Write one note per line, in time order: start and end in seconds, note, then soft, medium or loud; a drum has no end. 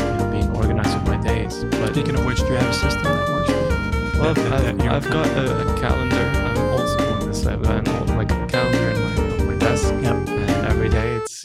0.00 0.14 F1 medium
0.00 0.10 G#3 medium
0.00 0.10 D4 medium
0.00 0.10 F4 medium
0.00 0.85 F4 medium
0.00 0.11 A#4 medium
0.19 0.38 G1 medium
0.19 0.54 G3 medium
0.19 0.54 A#3 medium
0.19 0.55 D#4 medium
0.19 0.55 A#4 medium
0.19 closed hi-hat medium
0.41 0.60 G1 medium
0.41 kick medium
0.41 closed hi-hat medium
0.54 snare soft
0.62 1.07 F1 medium
0.62 0.75 G3 medium
0.62 0.76 A#3 medium
0.62 0.76 D#4 medium
0.62 0.76 G4 medium
0.62 0.83 D#5 medium
0.62 kick medium
0.62 closed hi-hat medium
0.84 0.97 G3 medium
0.84 0.98 A#3 medium
0.84 0.98 D#4 medium
0.84 0.98 F4 medium
0.84 0.95 G4 medium
0.84 0.95 A#4 medium
0.84 0.96 D#5 medium
0.84 1.12 G5 medium
0.84 finger snap medium
0.84 snare medium
0.84 closed hi-hat medium
1.05 1.26 A1 medium
1.05 1.19 G3 medium
1.05 1.19 A#3 medium
1.05 1.20 D#4 medium
1.05 1.15 G4 medium
1.05 1.20 G4 medium
1.05 1.15 A#4 medium
1.05 1.15 D#5 medium
1.05 kick medium
1.05 closed hi-hat medium
1.14 1.28 A#5 medium
1.28 1.48 A#1 medium
1.28 1.41 F3 loud
1.28 1.42 A#3 loud
1.28 1.42 D4 loud
1.28 1.42 A#4 loud
1.28 kick loud
1.28 closed hi-hat medium
1.44 1.54 F#4 medium
1.50 1.63 F3 medium
1.50 1.64 A#3 medium
1.50 1.64 D4 medium
1.50 1.97 G4 medium
1.50 1.64 A#4 medium
1.50 closed hi-hat medium
1.62 1.91 A#1 medium
1.72 1.85 F3 medium
1.72 1.86 A#3 medium
1.72 1.86 D4 medium
1.72 1.83 F4 medium
1.72 1.86 G4 medium
1.72 1.83 A#4 medium
1.72 1.84 D5 medium
1.72 finger snap medium
1.72 snare loud
1.72 closed hi-hat medium
1.94 2.14 A1 medium
1.94 2.07 F3 medium
1.94 2.08 A#3 medium
1.94 2.08 D4 medium
1.94 2.18 A4 medium
1.94 2.08 A#4 medium
1.94 closed hi-hat medium
2.06 snare soft
2.17 2.36 G1 medium
2.17 2.30 G3 medium
2.17 2.30 A#3 medium
2.17 2.30 D4 medium
2.17 2.41 A#4 medium
2.17 2.30 A#4 medium
2.17 kick medium
2.17 closed hi-hat medium
2.29 snare soft
2.38 2.76 F1 medium
2.38 2.52 G3 medium
2.38 2.52 A#3 medium
2.38 2.52 D4 medium
2.38 2.52 A#4 medium
2.38 2.63 C5 medium
2.38 kick medium
2.38 closed hi-hat medium
2.60 2.73 G3 medium
2.60 2.73 A#3 medium
2.60 2.74 D4 medium
2.60 2.71 G4 medium
2.60 2.71 A#4 medium
2.60 3.04 A#4 loud
2.60 2.74 A#4 medium
2.60 2.71 D5 medium
2.60 finger snap medium
2.60 snare loud
2.60 closed hi-hat medium
2.82 3.02 G1 medium
2.82 2.95 G3 medium
2.82 2.96 A#3 medium
2.82 2.96 D4 medium
2.82 2.91 G4 medium
2.82 2.91 A#4 medium
2.82 2.96 A#4 medium
2.82 2.91 D5 medium
2.82 kick medium
2.82 closed hi-hat medium
3.04 3.24 F1 medium
3.04 3.17 F3 medium
3.04 3.17 A#3 medium
3.04 3.18 D4 medium
3.04 3.18 G#4 loud
3.04 3.50 D5 medium
3.04 closed hi-hat medium
3.26 3.39 F3 medium
3.26 3.40 A#3 medium
3.26 3.40 D4 medium
3.26 3.40 G#4 medium
3.26 closed hi-hat medium
3.38 3.66 F1 medium
3.48 3.61 F3 medium
3.48 3.62 A#3 medium
3.48 3.62 D4 medium
3.48 3.59 F4 medium
3.48 3.59 G#4 medium
3.48 3.62 G#4 medium
3.48 3.71 C5 medium
3.48 3.59 D5 medium
3.48 finger snap medium
3.48 snare loud
3.48 closed hi-hat medium
3.70 3.89 G1 medium
3.70 4.05 G3 medium
3.70 4.06 A#3 medium
3.70 4.06 D#4 medium
3.70 3.91 A#4 medium
3.70 4.07 A#4 medium
3.70 kick medium
3.70 snare soft
3.70 closed hi-hat medium
3.82 snare soft
3.92 4.12 A#1 medium
3.92 4.38 A#4 medium
3.92 kick medium
3.92 closed hi-hat medium
4.05 snare soft
4.14 4.33 A1 medium
4.14 4.27 G3 medium
4.14 4.27 A#3 medium
4.14 4.27 D#4 medium
4.14 4.28 A#4 medium
4.14 kick medium
4.14 closed hi-hat medium
4.36 4.49 G3 medium
4.36 4.49 A#3 medium
4.36 4.49 D#4 medium
4.36 4.47 G4 medium
4.36 4.69 G4 medium
4.36 4.47 A#4 medium
4.36 4.50 A#4 medium
4.36 4.47 D#5 medium
4.36 finger snap medium
4.36 snare medium
4.36 closed hi-hat medium
4.48 4.57 G1 medium
4.57 4.77 G2 medium
4.57 4.71 G3 medium
4.57 4.71 A#3 medium
4.57 4.71 D#4 medium
4.57 4.72 C5 medium
4.57 kick medium
4.57 closed hi-hat medium
4.79 4.99 A#1 medium
4.79 6.54 D3 medium
4.79 4.92 F3 loud
4.79 5.67 F3 medium
4.79 4.93 A#3 loud
4.79 7.19 A#3 medium
4.79 4.93 D4 medium
4.79 7.19 D4 medium
4.79 4.93 A#4 loud
4.79 kick loud
4.79 closed hi-hat medium
4.79 muted conga soft
4.79 low conga medium
4.91 muted conga soft
5.01 5.14 F3 medium
5.01 5.15 A#3 medium
5.01 5.15 D4 medium
5.01 5.15 F4 medium
5.01 closed hi-hat medium
5.05 5.50 G4 medium
5.13 5.42 A#1 medium
5.23 5.36 F3 medium
5.23 5.37 A#3 medium
5.23 5.37 D4 medium
5.23 5.34 F4 medium
5.23 5.35 A#4 medium
5.23 5.37 A#4 medium
5.23 5.35 D5 medium
5.23 finger snap medium
5.23 snare loud
5.23 closed hi-hat medium
5.35 muted conga soft
5.35 high conga medium
5.45 5.65 A1 medium
5.45 5.58 F3 medium
5.45 5.58 A#3 medium
5.45 5.59 D4 medium
5.45 5.84 A4 medium
5.45 5.59 A#4 medium
5.45 snare soft
5.45 closed hi-hat medium
5.45 low conga medium
5.56 snare soft
5.56 high conga soft
5.67 5.87 G1 medium
5.67 5.80 G3 medium
5.67 6.55 G3 medium
5.67 5.80 A#3 medium
5.67 5.81 D4 medium
5.67 5.81 A#4 medium
5.67 kick medium
5.67 closed hi-hat medium
5.67 muted conga soft
5.79 muted conga soft
5.84 5.92 A4 medium
5.89 6.27 F1 medium
5.89 6.02 G3 medium
5.89 6.02 A#3 medium
5.89 6.03 D4 medium
5.89 6.58 A#4 medium
5.89 6.03 A#4 medium
5.89 kick medium
5.89 closed hi-hat medium
5.89 high conga medium
6.11 6.24 G3 medium
6.11 6.24 A#3 medium
6.11 6.25 D4 medium
6.11 6.22 G4 medium
6.11 6.22 A#4 medium
6.11 6.25 A#4 medium
6.11 6.22 D5 medium
6.11 finger snap medium
6.11 snare loud
6.11 closed hi-hat medium
6.11 muted conga soft
6.11 high conga medium
6.22 muted conga soft
6.32 6.53 G1 medium
6.32 6.46 G3 medium
6.32 6.46 A#3 medium
6.32 6.47 D4 medium
6.32 6.41 G4 medium
6.32 6.42 A#4 medium
6.32 6.47 A#4 medium
6.32 6.42 D5 medium
6.32 kick medium
6.32 closed hi-hat medium
6.32 low conga medium
6.54 6.74 F1 loud
6.54 6.68 F3 medium
6.54 7.21 F3 medium
6.54 7.21 G#3 medium
6.54 6.68 A#3 medium
6.54 6.68 D4 medium
6.54 6.69 G#4 loud
6.54 6.80 C5 medium
6.54 closed hi-hat medium
6.54 low conga medium
6.66 muted conga soft
6.76 6.89 F3 medium
6.76 6.90 A#3 medium
6.76 6.90 D4 medium
6.76 6.90 G#4 medium
6.76 7.21 D5 loud
6.76 closed hi-hat medium
6.88 7.16 F1 medium
6.98 7.11 F3 medium
6.98 7.11 A#3 medium
6.98 7.12 D4 medium
6.98 7.09 F4 medium
6.98 7.10 G#4 medium
6.98 7.12 G#4 medium
6.98 7.10 D5 medium
6.98 finger snap medium
6.98 snare loud
6.98 closed hi-hat medium
7.10 muted conga soft
7.10 high conga medium
7.20 7.40 G1 medium
7.20 8.30 D#3 medium
7.20 7.55 G3 medium
7.20 8.30 G3 medium
7.20 7.56 A#3 medium
7.20 10.68 A#3 medium
7.20 7.56 D#4 medium
7.20 8.30 D#4 medium
7.20 7.56 A#4 medium
7.20 closed hi-hat medium
7.20 low conga medium
7.31 high conga soft
7.42 7.62 G1 medium
7.42 kick medium
7.42 closed hi-hat medium
7.42 muted conga soft
7.64 8.09 F1 medium
7.64 7.77 G3 medium
7.64 7.77 A#3 medium
7.64 7.78 D#4 medium
7.64 7.78 A#4 medium
7.64 kick medium
7.64 closed hi-hat medium
7.64 high conga medium
7.85 7.99 G3 medium
7.85 8.00 A#3 medium
7.85 8.00 D#4 medium
7.85 7.97 G4 medium
7.85 8.00 A4 loud
7.85 7.97 A#4 medium
7.85 7.97 D#5 loud
7.85 finger snap medium
7.85 snare medium
7.85 closed hi-hat medium
7.85 muted conga soft
7.85 high conga medium
8.07 8.27 A1 medium
8.07 8.21 G3 medium
8.07 8.21 A#3 medium
8.07 8.21 D#4 medium
8.07 8.17 G4 medium
8.07 8.22 G4 medium
8.07 8.17 A#4 medium
8.07 8.17 D#5 medium
8.07 kick medium
8.07 closed hi-hat medium
8.07 low conga medium
8.30 8.49 A#1 medium
8.30 10.04 D3 medium
8.30 8.43 F3 loud
8.30 9.18 F3 medium
8.30 8.43 A#3 medium
8.30 8.43 D4 loud
8.30 10.69 D4 medium
8.30 8.44 A#4 loud
8.30 kick loud
8.30 closed hi-hat medium
8.30 low conga medium
8.51 8.64 F3 medium
8.51 8.65 A#3 medium
8.51 8.65 D4 medium
8.51 8.65 A#4 medium
8.51 8.98 C5 loud
8.51 closed hi-hat medium
8.63 8.92 A#1 medium
8.73 8.86 F3 medium
8.73 8.87 A#3 medium
8.73 8.87 D4 medium
8.73 8.84 F4 medium
8.73 8.85 A#4 medium
8.73 8.87 A#4 medium
8.73 8.85 D5 medium
8.73 finger snap loud
8.73 snare loud
8.73 closed hi-hat medium
8.73 muted conga soft
8.84 muted conga soft
8.84 high conga medium
8.95 9.15 A1 medium
8.95 9.08 F3 medium
8.95 9.08 A#3 medium
8.95 9.09 D4 medium
8.95 9.19 A#4 medium
8.95 9.09 A#4 medium
8.95 closed hi-hat medium
8.95 low conga medium
9.06 snare soft
9.06 high conga soft
9.17 9.36 G1 medium
9.17 9.30 G3 medium
9.17 10.04 G3 medium
9.17 9.30 A#3 medium
9.17 9.30 D4 medium
9.17 9.40 A4 medium
9.17 9.31 A#4 loud
9.17 kick medium
9.17 closed hi-hat medium
9.17 muted conga soft
9.29 snare soft
9.38 9.77 F1 medium
9.38 9.52 G3 medium
9.38 9.52 A#3 medium
9.38 9.52 D4 medium
9.38 9.61 G4 medium
9.38 9.53 A#4 medium
9.38 kick medium
9.38 closed hi-hat medium
9.38 high conga medium
9.60 9.73 G3 medium
9.60 9.74 A#3 medium
9.60 9.74 D4 medium
9.60 9.72 G4 medium
9.60 9.85 A4 medium
9.60 9.72 A#4 medium
9.60 9.74 A#4 medium
9.60 9.72 D5 medium
9.60 finger snap medium
9.60 snare loud
9.60 closed hi-hat medium
9.60 muted conga soft
9.60 high conga medium
9.82 10.02 G1 medium
9.82 9.95 G3 medium
9.82 9.96 A#3 medium
9.82 9.96 D4 medium
9.82 10.26 G4 medium
9.82 9.91 G4 medium
9.82 9.96 A4 medium
9.82 9.92 A#4 medium
9.82 9.92 D5 medium
9.82 kick medium
9.82 closed hi-hat medium
9.82 low conga medium
10.04 10.23 F1 medium
10.04 10.17 F3 medium
10.04 10.92 F3 medium
10.04 10.70 G#3 medium
10.04 10.18 A#3 medium
10.04 10.18 D4 medium
10.04 10.18 G#4 loud
10.04 closed hi-hat medium
10.04 low conga medium
10.16 muted conga soft
10.26 10.39 F3 medium
10.26 10.39 A#3 medium
10.26 10.40 D4 medium
10.26 10.51 G#4 medium
10.26 10.40 G#4 medium
10.26 closed hi-hat medium
10.37 10.66 F1 medium
10.48 10.61 F3 medium
10.48 10.61 A#3 medium
10.48 10.61 D4 medium
10.48 10.59 F4 medium
10.48 10.62 F4 medium
10.48 10.73 F4 medium
10.48 10.59 G#4 medium
10.48 10.60 D5 medium
10.48 finger snap medium
10.48 snare loud
10.48 closed hi-hat medium
10.59 muted conga soft
10.59 high conga medium
10.69 10.89 F1 medium
10.69 10.87 F3 medium
10.69 10.88 A3 medium
10.69 10.92 A3 medium
10.69 10.92 C4 medium
10.69 10.88 C4 medium
10.69 10.92 F4 medium
10.69 10.94 G4 medium
10.69 10.88 A4 medium
10.69 kick medium
10.69 closed hi-hat medium
10.69 low conga medium
10.80 high conga soft
10.91 11.27 A4 medium
10.91 kick loud
10.91 crash medium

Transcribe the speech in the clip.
you know being organized with my days. But Speaking of which, do you have a system that works for you? well, that- that- I've, that you're I've got a, a calendar. I'm old school in this way. I've got an old like a calendar in my on my desk. Yep. And every day it's